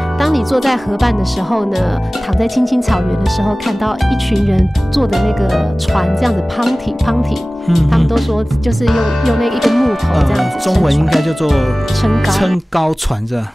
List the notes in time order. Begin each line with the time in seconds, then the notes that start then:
Already playing: E2 A3 D4 F#4 G4 B4 F#5
0.25 closed hi-hat
0.62 cross-stick, closed hi-hat
0.86 muted fingered electric bass stroke
0.99 B1 A3 C4 D#4 F#4 B4 C6, kick, closed hi-hat
1.36 B5, closed hi-hat
1.75 A1 A5, closed hi-hat
1.97 G5
2.13 F#5, cross-stick, closed hi-hat
2.33 E5, kick
2.49 D#5, closed hi-hat
2.54 cross-stick
2.87 A1 A3 C4 E4 G4 B4 E5, kick, closed hi-hat
3.26 A5, kick, closed hi-hat
3.62 cross-stick, closed hi-hat
3.86 muted fingered electric bass stroke
3.99 A3 C4 E4 G4 G5, kick, closed hi-hat
4.03 B1 B4
4.36 closed hi-hat
4.41 G1
4.59 kick
4.75 F#1 A3 D4 G4 A4 B4, kick, closed hi-hat
5.13 B1 A3 D4 D#4 G4 B4 F5, cross-stick, closed hi-hat
5.36 B1
5.49 D#5, closed hi-hat
5.53 D#2
5.88 E2 A3 D4 F#4 G4 B4 E5, kick, closed hi-hat
6.26 closed hi-hat
6.62 cross-stick, closed hi-hat
6.86 muted fingered electric bass stroke
6.99 D2 A3 D4 E4 F4, kick, closed hi-hat
7.04 C5
7.09 F#4
7.36 closed hi-hat
7.75 C2, closed hi-hat
8.15 D2, snare
8.51 C#2, mid tom
8.72 floor tom
8.87 D2 A3 C4 D4 E4 F#4 B4, kick, crash
8.97 C5
9.25 closed hi-hat
9.62 D5, snare, clap, closed hi-hat
9.86 muted fingered electric bass stroke
9.99 E2 A3 D4 E4 F#4 C#5, closed hi-hat
10.09 D5
10.21 kick
10.35 F#5, closed hi-hat
10.74 D2, kick, closed hi-hat
11.08 F#5
11.12 E5, snare, clap, closed hi-hat
11.49 G1 G3 B3 D4 F#4 G4 A4 D5, kick, closed hi-hat
11.88 G1, closed hi-hat
12.25 closed hi-hat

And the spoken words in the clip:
当你坐在河畔的时候呢，躺在青青草原的时候，看到一群人坐的那个船这样子滂艇滂艇，嗯，他们都说就是用用那一根木头这样子，中文应该叫做撑高撑高船是吧？